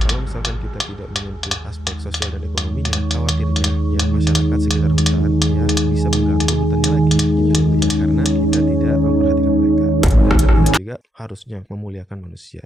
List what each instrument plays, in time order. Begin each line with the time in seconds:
Already playing: ambient pad D#3 D#4 G#4 G#5
0.01 closed hi-hat
0.09 closed hi-hat
0.45 closed hi-hat
0.80 closed hi-hat
1.16 closed hi-hat
1.43 closed hi-hat
1.51 ambient pad C#6, closed hi-hat
1.87 closed hi-hat
2.14 closed hi-hat
2.22 closed hi-hat
2.58 closed hi-hat
2.85 closed hi-hat
2.93 closed hi-hat
3.11 closed hi-hat
3.29 closed hi-hat
3.56 closed hi-hat
3.64 closed hi-hat
3.99 closed hi-hat
4.27 closed hi-hat
4.35 ambient pad G#5, closed hi-hat
4.71 closed hi-hat
4.98 closed hi-hat
5.06 closed hi-hat
5.42 closed hi-hat
5.69 closed hi-hat
5.77 closed hi-hat
6.13 closed hi-hat
6.40 closed hi-hat
6.48 closed hi-hat
6.84 closed hi-hat
7.11 closed hi-hat
7.19 ambient pad C#5, closed hi-hat
7.55 closed hi-hat
7.82 closed hi-hat
7.90 closed hi-hat
8.26 closed hi-hat
8.53 closed hi-hat
10.03 wobble bass G#1, ambient pad D#3 D#4 G#4 G#5, kick, cross-stick, closed hi-hat, impact
10.06 closed hi-hat
10.08 closed hi-hat
10.11 closed hi-hat
10.31 kick, cross-stick
10.39 closed hi-hat
10.49 cross-stick
10.66 closed hi-hat
10.74 cross-stick, clap, closed hi-hat